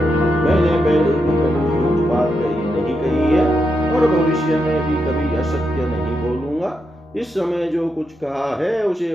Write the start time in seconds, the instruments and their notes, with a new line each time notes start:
Already playing: cello section D#2, grand piano D#2 A#4, oboe D4
0.08 viola section F3 G#3, violin section A#3
0.21 grand piano F4
0.46 cello section D#2, viola section F3 G#3, violin section A#3, grand piano D#4
0.72 grand piano F4
0.84 viola section F3 G#3, violin section A#3
0.99 grand piano A#4
1.25 grand piano D#2, cello section D#2, viola section F3 G#3, violin section A#3
1.55 grand piano G#4
1.66 viola section F3 G#3, violin section A#3
1.84 grand piano F4
2.11 cello section D#2, viola section F3 G#3, violin section A#3, grand piano D#4
2.44 grand piano F4
2.57 viola section F3 G#3, violin section A#3
2.75 grand piano A#4
3.01 cello section D#2, grand piano D#2, viola section F#3 D#4, violin section D#4 A#4, oboe D#4
3.11 grand piano D#3
3.18 grand piano D#4
3.25 grand piano F#4
3.32 grand piano A#4
3.39 grand piano F#5